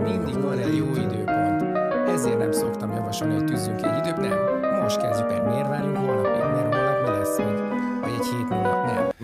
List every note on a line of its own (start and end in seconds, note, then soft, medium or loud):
0.00 0.27 A3 medium
0.00 0.27 A4 medium
0.00 0.13 A#4 medium
0.33 0.59 G3 medium
0.33 0.59 G4 medium
0.65 0.78 D#3 medium
0.65 0.78 D#4 medium
0.81 0.94 D#3 medium
0.81 0.94 D#4 medium
0.97 1.23 F#3 medium
0.97 1.23 F#4 medium
1.28 1.55 D#3 medium
1.28 1.55 D#4 medium
1.28 1.58 F5 medium
1.61 1.87 F#3 medium
1.61 1.87 F#4 medium
1.75 1.93 D#5 medium
1.91 2.20 B3 medium
1.91 2.20 B4 medium
1.91 2.07 C#5 medium
2.08 2.15 G#4 medium
2.24 2.38 G#3 medium
2.24 2.38 G#4 medium
2.24 2.69 A#4 medium
2.41 2.54 D#4 medium
2.41 2.54 D#5 medium
2.57 2.83 G#3 medium
2.57 2.83 G#4 medium
2.89 3.15 F3 medium
2.89 3.16 F4 medium
3.21 3.34 D#3 medium
3.21 3.35 D#4 medium
3.37 3.50 D#3 medium
3.37 3.51 D#4 medium
3.53 3.80 F#3 medium
3.53 3.80 F#4 medium
3.84 4.12 E3 medium
3.84 4.12 E4 medium
3.84 4.15 E5 medium
4.17 4.44 G3 medium
4.17 4.44 G4 medium
4.31 4.47 D5 medium
4.48 4.76 C4 medium
4.48 4.55 C5 medium
4.48 4.76 C5 medium
4.64 5.14 D#5 medium
4.82 4.95 G#3 medium
4.82 4.95 G#4 medium
4.98 5.11 F4 medium
4.98 5.11 F5 medium
5.12 5.40 A#3 medium
5.12 5.40 A#4 medium
5.12 5.73 D5 medium
5.46 5.72 G#3 medium
5.46 5.72 G#4 medium
5.79 5.92 G3 medium
5.79 5.92 G4 medium
5.95 6.21 G3 medium
5.95 6.21 G4 medium
5.95 6.21 G5 medium
6.09 6.26 C5 medium
6.25 6.39 A#3 medium
6.25 6.40 A#4 medium
6.25 6.42 D5 loud
6.25 6.40 A#5 medium
6.41 6.69 D3 medium
6.41 6.71 D#5 medium
6.41 6.69 D#5 medium
6.41 6.69 D6 medium
6.72 7.01 G4 medium
6.72 7.03 D5 loud
6.72 7.01 G5 medium
6.72 7.01 G6 medium
7.04 7.33 D#4 medium
7.04 8.30 B4 medium
7.04 7.33 D#5 medium
7.04 7.33 D#6 medium
7.39 7.65 G#3 medium
7.39 7.65 G#4 medium
7.39 7.65 G#5 medium
7.71 7.97 B3 medium
7.71 7.97 B4 medium
7.71 7.98 B5 medium
8.03 8.16 C#4 medium
8.03 8.16 C#5 medium
8.03 8.16 C#6 medium
8.19 8.45 B3 medium
8.19 8.45 B4 medium
8.19 8.46 B5 medium
8.51 8.77 F#3 medium
8.51 8.77 F#4 medium
8.51 8.78 F#5 medium
8.65 8.99 B4 medium
8.83 8.96 A#3 medium
8.83 8.97 A#4 medium
8.83 8.97 A#5 medium
8.97 9.11 C#4 medium
8.97 9.11 C#5 medium
8.97 9.11 C#6 medium